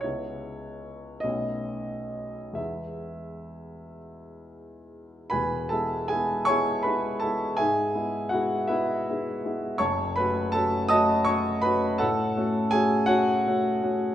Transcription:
X:1
M:12/8
L:1/8
Q:3/8=54
K:E
V:1 name="Grand piano"
c3 d3 e3 z3 | [Bgb] [Aa] [Gg] [cgc'] [Bb] [Aa] [Geg]2 [Ff] [EBe]3 | [cac'] [Bb] [Aa] [dad'] [cc'] [Bb] [Afa]2 [Gg] [Fcf]3 |]
V:2 name="Grand piano"
[C,,G,B,E]3 [B,,,A,B,C]3 [E,,G,B,E]6 | [E,,,E,,] [G,B,E] [G,B,E] [G,B,E] [G,B,E] [G,B,E] G,, [G,B,E] [G,B,E] [G,B,] [G,B,E] [G,B,E] | [F,,,F,,] [A,CF] [A,CF] [A,CF] [A,CF] [A,CF] A,, [A,CF] [A,CF] [A,C] [A,CF] [A,CF] |]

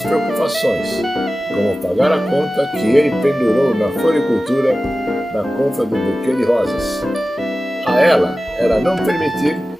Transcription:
X:1
M:4/4
L:1/16
Q:"Swing 16ths" 1/4=123
K:D
V:1 name="Soprano saxophone"
=f2 d2 e4 ^f2 e4 z2 | d2 f4 e4 d4 A2 | ^A4 d2 ^e6 z4 | A3 B3 d3 =c d2 e4 |
a2 f2 e4 f2 a4 z2 |]
V:2 name="Grand piano"
[G,_B,D=FA]3 z [F_B] [FA] [G,B,DFA] [G,B,DFG] z [G,=CDEB] [EB] [E^F] [G,CDEB]3 z | [F,B,DEA]3 z [EA] [EA] [F,B,DEF] [F,B,DEA]2 [F,B,DEB] [EA] [EA] [F,B,DEA]3 z | [^G,^B,D^E^A]3 z [E^B] [EA] [G,B,DEA] [G,B,DE=G]2 [^G,B,DEA] [EB] [E=G] [^G,B,DEB]3 z | [G,=CDEB]3 z [EB] [EB] [G,CDEA] [G,CDE=c]2 [G,CDEB] [Ec] [EG] [G,CDEB]3 z |
[F,=CDEA]3 z [EA] [EB] [F,CDE=c] [F,CDEF]2 [F,CDEF] [Ec] [EA] [F,CDEA]3 z |]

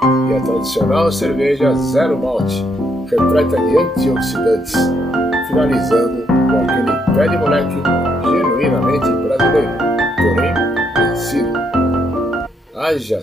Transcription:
X:1
M:2/4
L:1/16
Q:1/4=77
K:C
V:1 name="Upright piano"
[gc']8- | [gc']4 z4 | [K:F] [dd'] [cc'] [Aa] [cc']2 [gg'] [ff']2 | [gg']2 [ff'] [aa']2 [ff'] [ee']2- |
[ee'] [ff'] [gg'] [ee']2 [ff'] [ee']2 | [ff'] [ee'] [dd'] [cc']2 [dd'] [ee']2 | [gg']2 [ff'] [aa'] [bb'] [ff'] [gg'] [aa'] | [gg']3 [ff'] [ee'] [ee'] [dd'] [ff'] |]
V:2 name="Upright piano"
C,2 [G,CE]2 G,,2 [G,CE]2 | C,2 [G,CE]2 G,,2 [G,CE]2 | [K:F] [F,,,F,,]2 [A,CF]2 [C,,C,]2 [A,CF]2 | [F,,,F,,]2 [A,CF]2 [C,,C,]2 [A,CF]2 |
[C,,C,]2 [B,CG]2 [G,,,G,,]2 [_G,,,_G,,]2 | [F,,,F,,]2 [A,CF]2 [C,,C,]2 [A,CF]2 | [B,,,B,,]2 [B,DF]2 [F,,,F,,]2 [B,DF]2 | [B,,,B,,]2 [B,DF]2 [F,,,F,,]2 [B,DF]2 |]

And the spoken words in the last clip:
e a tradicional cerveja zero malte, repleta de antioxidantes, finalizando com aquele pé de moleque genuinamente brasileiro, porém vencido. Haja